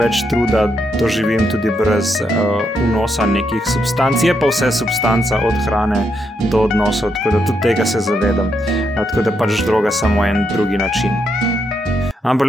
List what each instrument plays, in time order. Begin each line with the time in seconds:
Already playing: electric slide guitar G#5
0.01 upright bass C#2, steel-string acoustic guitar C#3 G#3 B3 F4 G#4
0.33 electric slide guitar F#5
0.47 upright bass C#2, steel-string acoustic guitar C#3 G#3 B3 F4 G#4
0.78 electric slide guitar D#5
0.92 upright bass D#2, steel-string acoustic guitar C#3 G#3 B3 F4 G#4
1.24 electric slide guitar C#5
1.38 upright bass F2, steel-string acoustic guitar C#3 G#3 B3 F4 G#4, electric slide guitar D#5
1.69 electric slide guitar C#5
1.83 upright bass F#2, steel-string acoustic guitar C#3 E3 A#3 C#4 F#4
2.15 electric slide guitar D#5
2.29 steel-string acoustic guitar C#3 E3 A#3 C#4 F#4, electric slide guitar E5
2.59 electric slide guitar C#5
2.75 upright bass C#2, steel-string acoustic guitar C#3 E3 A#3 C#4 F#4, electric slide guitar A#4
3.20 steel-string acoustic guitar C#3 E3 A#3 C#4 F#4, electric slide guitar C#5
3.52 electric slide guitar A#4
3.66 upright bass B1, steel-string acoustic guitar B2 F#3 A#3 D#4 F#4, electric slide guitar B4
3.97 electric slide guitar C#5
4.12 steel-string acoustic guitar B2 F#3 A#3 D#4 F#4
4.42 electric slide guitar D#5
4.57 upright bass A#1, steel-string acoustic guitar B2 F#3 A#3 D#4 F#4
4.88 electric slide guitar F#5
5.03 upright bass B1, steel-string acoustic guitar B2 F#3 A#3 D#4 F#4
5.32 electric slide guitar G#5
5.48 upright bass C#2, steel-string acoustic guitar C#3 G#3 B3 F4 G#4
5.95 steel-string acoustic guitar C#3 G#3 B3 F4 G#4
6.39 upright bass G#1, steel-string acoustic guitar C#3 G#3 B3 F4 G#4
6.71 electric slide guitar F#5
6.85 steel-string acoustic guitar C#3 G#3 B3 F4 G#4
7.15 electric slide guitar G#5
7.30 upright bass F#2, steel-string acoustic guitar C#3 E3 A#3 C#4 F#4
7.62 electric slide guitar F#5
7.76 steel-string acoustic guitar C#3 E3 A#3 C#4 F#4
8.07 electric slide guitar D#5
8.21 upright bass C#2, steel-string acoustic guitar C#3 E3 A#3 C#4 F#4
8.53 electric slide guitar C#5
8.67 steel-string acoustic guitar C#3 E3 A#3 C#4 F#4, electric slide guitar D#5
8.97 electric slide guitar F#5
9.12 upright bass G#2, steel-string acoustic guitar D#3 F#3 B3 D#4 G#4
9.43 electric slide guitar A#4
9.57 upright bass E2, steel-string acoustic guitar D#3 F#3 B3 D#4 G#4, electric slide guitar B4
9.89 electric slide guitar C#5
10.02 upright bass D#2, steel-string acoustic guitar D#3 F#3 B3 D#4 G#4, electric slide guitar D#5
10.35 electric slide guitar F#5
10.49 upright bass C#2, steel-string acoustic guitar D#3 F#3 B3 D#4 G#4
10.80 electric slide guitar G#5
10.94 upright bass B1, steel-string acoustic guitar B2 F#3 A#3 D#4 F#4
11.26 electric slide guitar F#5
11.41 steel-string acoustic guitar B2 F#3 A#3 D#4 F#4
11.71 electric slide guitar D#5
11.85 upright bass F#1, steel-string acoustic guitar B2 F#3 A#3 D#4 F#4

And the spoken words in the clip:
več truda doživim tudi brez uh, vnosa nekih substanc. Je pa vse substanca od hrane do odnosov, tako da tudi tega se zavedam. Uh, tako da pač droga samo en drugi način. Ampak